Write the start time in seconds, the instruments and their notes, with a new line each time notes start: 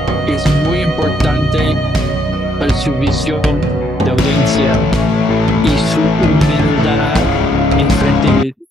Already playing: picked electric bass B0, clean electric guitar B2 F#3, vibraphone B4, violin D#5
0.08 clean electric guitar F#2, floor tom, mid tom
0.45 clean electric guitar B2, kick, snare
0.65 floor tom
0.83 clean electric guitar F#2, vibraphone B4
1.02 mid tom
1.20 picked electric bass B0, clean electric guitar B1, vibraphone D#5, kick, floor tom
1.58 clean electric guitar F#2, floor tom
1.95 clean electric guitar F#2, vibraphone C#5, kick, snare, floor tom
2.32 clean electric guitar B2, vibraphone D#5
2.68 clean electric guitar F#3, vibraphone C#5, kick, floor tom, mid tom
3.06 clean electric guitar F#2, floor tom, mid tom
3.43 clean electric guitar B2, vibraphone B4, kick
3.63 floor tom
3.81 clean electric guitar F#2
4.00 mid tom
4.18 picked electric bass A1, clean electric guitar A2, overdriven electric guitar A2 E3 A3, vibraphone C#5, kick, snare, floor tom, crash
4.55 picked electric bass A1, clean electric guitar A3, vibraphone C#5
4.74 floor tom
4.92 picked electric bass A1, overdriven electric guitar A2 E3 A3, clean electric guitar C#4, kick, snare
5.29 picked electric bass A1, overdriven electric guitar A2 E3 A3, clean electric guitar E4, vibraphone A4
5.48 floor tom
5.67 picked electric bass A1, overdriven electric guitar A2 E3 A3, clean electric guitar A3, vibraphone C#5, kick, snare
6.03 picked electric bass A1, clean electric guitar C#4
6.23 floor tom
6.40 picked electric bass A1, overdriven electric guitar A2 E3 A3, clean electric guitar A4, kick, snare
6.59 floor tom, mid tom
6.78 picked electric bass A1, overdriven electric guitar A2 E3 A3, clean electric guitar E4, vibraphone C#5
7.15 picked electric bass C#1, overdriven electric guitar C#2 G#2 C#3, clean electric guitar C#2, vibraphone F5, kick, snare, floor tom
7.53 picked electric bass C#1, clean electric guitar C#3
7.71 floor tom
7.90 picked electric bass C#1, overdriven electric guitar C#2 G#2 C#3, clean electric guitar F3, vibraphone C#5, kick, snare
8.26 picked electric bass C#1, overdriven electric guitar C#2 G#2 C#3, clean electric guitar G#3, vibraphone D#5, mid tom